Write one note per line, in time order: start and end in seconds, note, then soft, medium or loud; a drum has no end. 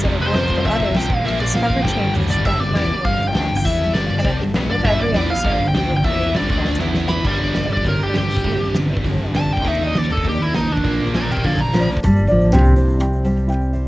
0.04 0.17 F1 loud
0.04 0.34 F2 loud
0.04 0.33 C3 loud
0.04 0.32 F3 loud
0.04 kick loud
0.04 open hi-hat medium
0.20 0.33 F1 loud
0.20 0.66 C5 medium
0.34 0.48 F1 loud
0.34 0.63 F2 medium
0.34 0.64 C3 medium
0.34 0.64 F3 loud
0.34 snare loud
0.34 open hi-hat medium
0.50 0.63 F1 medium
0.50 kick medium
0.65 0.78 C2 medium
0.65 0.93 F2 medium
0.65 0.93 C3 loud
0.65 0.92 F3 loud
0.65 0.73 E5 medium
0.65 kick medium
0.65 open hi-hat medium
0.74 0.97 E5 loud
0.78 0.92 F1 loud
0.78 0.94 C3 medium
0.78 0.94 F3 loud
0.78 kick medium
0.83 0.92 F2 medium
0.93 1.07 B1 medium
0.93 1.09 F2 medium
0.93 1.09 C3 medium
0.93 1.09 F3 medium
0.93 1.10 G5 loud
0.93 snare loud
0.93 open hi-hat medium
1.08 1.22 A#1 loud
1.08 1.83 A#2 loud
1.08 1.85 F3 loud
1.08 1.85 A#3 loud
1.08 1.26 F5 loud
1.08 kick loud
1.24 1.37 A#1 loud
1.24 1.54 A#2 loud
1.24 1.54 F3 loud
1.24 1.53 A#3 loud
1.24 1.40 E5 loud
1.24 open hi-hat medium
1.40 1.52 A#1 medium
1.40 1.56 D5 medium
1.54 1.67 A#1 medium
1.54 1.84 A#2 medium
1.54 1.84 F3 loud
1.54 1.84 A#3 loud
1.54 1.83 F5 medium
1.54 snare loud
1.54 open hi-hat medium
1.70 1.82 A#1 loud
1.70 kick medium
1.83 1.97 G1 medium
1.83 2.15 G2 medium
1.83 2.15 D3 loud
1.83 2.14 G3 loud
1.83 2.12 G5 medium
1.83 kick loud
1.83 snare medium
1.88 2.45 G3 loud
1.99 2.12 G1 medium
1.99 high tom medium
2.15 2.27 D2 medium
2.15 2.44 G2 medium
2.15 2.44 D3 medium
2.15 2.44 G3 loud
2.15 mid tom loud
2.30 2.43 G1 medium
2.30 2.45 D5 medium
2.30 floor tom loud
2.45 2.59 G1 medium
2.45 2.60 G2 loud
2.45 2.60 D3 loud
2.45 2.60 G3 loud
2.45 2.60 E5 loud
2.45 kick loud
2.45 crash loud
2.59 2.74 G1 medium
2.59 2.73 G2 medium
2.59 2.73 D3 medium
2.59 3.05 D5 medium
2.74 2.89 E2 medium
2.74 2.90 E3 loud
2.74 2.90 B3 loud
2.74 2.90 E4 loud
2.74 snare loud
2.74 open hi-hat medium
2.90 muted picked electric bass stroke soft
2.90 muted distorted electric guitar stroke medium
3.04 3.19 G1 loud
3.04 3.18 G2 medium
3.04 3.19 D3 medium
3.04 3.20 G3 medium
3.04 3.26 F5 medium
3.04 kick loud
3.04 open hi-hat medium
3.19 3.34 G1 medium
3.19 3.32 G2 medium
3.19 3.32 D3 medium
3.28 3.56 G5 loud
3.33 3.50 D2 medium
3.33 3.48 D3 loud
3.33 3.49 A3 medium
3.33 3.49 D4 loud
3.33 snare loud
3.33 open hi-hat medium
3.49 3.64 G1 medium
3.49 3.61 G2 medium
3.49 3.61 D3 medium
3.57 3.65 G5 loud
3.64 3.93 E2 loud
3.64 3.94 E3 loud
3.64 3.94 B3 loud
3.64 3.94 E4 loud
3.64 3.95 E5 loud
3.64 kick loud
3.64 open hi-hat medium
3.93 4.09 G1 loud
3.93 4.08 G2 medium
3.93 4.09 D3 loud
3.93 4.09 G3 loud
3.93 4.36 D5 medium
3.93 snare loud
3.93 open hi-hat medium
4.09 4.24 G1 medium
4.09 4.21 G2 medium
4.09 4.22 D3 medium
4.25 4.39 C2 medium
4.25 4.39 C3 medium
4.25 4.40 G3 loud
4.25 4.40 C4 loud
4.25 kick loud
4.25 open hi-hat medium
4.40 4.54 G1 medium
4.40 4.52 G2 medium
4.40 4.52 D3 medium
4.54 4.69 B1 loud
4.54 4.70 B2 loud
4.54 4.70 F#3 loud
4.54 4.70 B3 loud
4.54 snare loud
4.54 open hi-hat medium
4.70 4.84 G1 medium
4.70 4.83 G2 medium
4.70 4.83 D3 medium
4.70 4.86 D5 medium
4.84 4.99 G1 loud
4.84 4.98 G2 loud
4.84 4.98 D3 loud
4.84 5.00 G3 loud
4.84 5.00 E5 loud
4.84 kick loud
4.84 open hi-hat medium
4.99 5.13 G1 medium
4.99 5.12 G2 medium
4.99 5.12 D3 medium
4.99 5.28 D5 medium
5.14 5.29 E2 loud
5.14 5.29 E3 loud
5.14 5.29 B3 loud
5.14 5.29 E4 loud
5.14 snare loud
5.14 open hi-hat medium
5.30 5.68 F5 loud
5.30 muted distorted electric guitar stroke medium
5.30 muted picked electric bass stroke soft
5.44 5.58 G1 loud
5.44 5.58 G2 medium
5.44 5.58 D3 loud
5.44 5.60 G3 loud
5.44 kick loud
5.44 open hi-hat medium
5.59 5.74 G1 medium
5.59 5.71 G2 medium
5.59 5.71 D3 medium
5.68 5.96 G5 loud
5.74 5.89 D2 medium
5.74 5.87 D3 medium
5.74 5.89 A3 loud
5.74 5.89 D4 loud
5.74 snare loud
5.74 open hi-hat medium
5.88 6.04 G1 medium
5.88 6.01 G2 medium
5.88 6.01 D3 medium
5.97 6.04 G5 loud
6.03 6.33 E2 loud
6.03 6.33 E3 loud
6.03 6.34 B3 loud
6.03 6.34 E4 loud
6.03 6.33 E5 loud
6.03 kick loud
6.03 open hi-hat medium
6.33 6.49 G1 loud
6.33 6.48 G2 medium
6.33 6.47 D3 loud
6.33 6.48 G3 loud
6.33 6.77 D5 medium
6.33 snare loud
6.33 open hi-hat medium
6.48 6.78 D2 loud
6.48 6.78 D3 medium
6.48 6.79 A3 loud
6.48 6.79 D4 loud
6.48 kick loud
6.65 snare medium
6.79 7.21 E2 loud
6.79 7.24 E3 loud
6.79 7.24 B3 loud
6.79 7.24 E4 loud
6.79 snare medium
6.94 snare loud
7.08 7.37 B5 loud
7.08 snare loud
7.24 7.39 G1 medium
7.24 7.54 G2 loud
7.24 7.54 D3 loud
7.24 7.54 G3 loud
7.24 7.69 D5 loud
7.24 kick loud
7.24 crash loud
7.40 7.54 G1 medium
7.54 7.69 G1 medium
7.54 7.68 G2 medium
7.54 7.68 D3 medium
7.54 snare loud
7.54 open hi-hat medium
7.67 7.84 G1 loud
7.67 8.43 D3 medium
7.67 8.46 G3 medium
7.71 8.42 G2 medium
7.71 7.86 D5 medium
7.77 kick medium
7.84 7.99 G1 medium
7.84 7.98 G2 medium
7.84 7.98 D3 medium
7.84 8.03 A#4 medium
7.84 kick loud
7.84 open hi-hat medium
7.99 8.14 G1 medium
7.99 8.16 G4 medium
8.14 8.29 G1 medium
8.14 8.28 G2 medium
8.14 8.28 D3 medium
8.14 snare loud
8.14 open hi-hat medium
8.18 8.75 G4 medium
8.30 8.44 G1 medium
8.37 kick medium
8.44 8.58 G1 medium
8.44 8.58 G2 medium
8.44 8.58 D3 medium
8.44 8.88 G3 loud
8.44 kick loud
8.44 open hi-hat medium
8.59 8.73 G1 medium
8.74 8.88 G1 medium
8.74 8.88 G2 medium
8.74 8.88 D3 medium
8.74 snare loud
8.74 open hi-hat medium
8.89 9.03 G1 medium
8.89 9.64 D3 medium
8.89 9.63 G3 medium
8.93 9.65 G2 medium
8.93 kick medium
9.04 9.18 G1 medium
9.04 9.18 G2 medium
9.04 9.19 D3 medium
9.04 kick loud
9.04 open hi-hat medium
9.19 9.32 G1 medium
9.33 9.48 G1 medium
9.33 9.48 G2 medium
9.33 9.49 D3 medium
9.33 9.50 A5 loud
9.33 snare loud
9.33 open hi-hat medium
9.49 9.66 G1 medium
9.49 9.68 G5 medium
9.57 kick medium
9.64 9.79 D#2 medium
9.64 9.94 D#3 loud
9.64 9.94 A#3 loud
9.64 9.95 D#4 loud
9.64 9.83 E5 medium
9.64 kick medium
9.64 open hi-hat medium
9.79 9.94 D#2 medium
9.79 9.98 D#5 medium
9.95 10.09 D#2 medium
9.95 10.08 D#3 medium
9.95 10.09 A#3 medium
9.95 10.11 D5 medium
9.95 snare loud
9.95 open hi-hat medium
10.09 10.24 D#2 medium
10.09 10.84 D#3 medium
10.09 10.85 A#3 medium
10.09 10.84 D#4 medium
10.09 10.26 A4 medium
10.17 kick loud
10.24 10.39 D#2 medium
10.24 10.38 D#3 medium
10.24 10.38 A#3 medium
10.24 kick medium
10.24 open hi-hat medium
10.28 10.41 G4 medium
10.40 10.54 D#2 medium
10.40 10.55 E4 medium
10.54 10.69 D#2 medium
10.54 10.68 D#3 medium
10.54 10.68 A#3 medium
10.54 10.72 D#4 medium
10.54 snare loud
10.54 open hi-hat medium
10.70 10.84 D#2 medium
10.70 11.00 D4 medium
10.77 kick medium
10.84 10.99 A#1 medium
10.84 11.13 A#2 loud
10.84 11.14 F3 loud
10.84 11.14 A#3 loud
10.84 kick loud
10.84 open hi-hat medium
11.01 11.14 A#1 medium
11.14 11.29 A#1 loud
11.14 11.28 A#2 medium
11.14 11.29 F3 medium
11.14 11.30 D5 medium
11.14 11.30 A#5 medium
11.14 snare loud
11.14 open hi-hat medium
11.28 11.44 A#1 medium
11.28 12.01 F3 medium
11.28 12.01 A#3 medium
11.28 11.44 A#4 medium
11.28 11.46 G5 loud
11.32 12.01 A#2 medium
11.37 kick medium
11.44 11.59 A#1 medium
11.44 11.59 A#2 medium
11.44 11.59 F3 medium
11.44 11.60 D5 medium
11.44 11.60 F5 medium
11.44 kick loud
11.44 open hi-hat medium
11.61 11.75 A#1 medium
11.61 11.89 A#5 loud
11.74 11.89 A#1 medium
11.74 11.88 A#2 medium
11.74 11.89 F3 medium
11.74 snare loud
11.74 open hi-hat medium
11.90 12.01 A#1 medium
11.97 kick loud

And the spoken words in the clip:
that have worked for others to discover changes that might work for us. And at the end of every episode, we will create a call to action, and we encourage you to make your own call to action.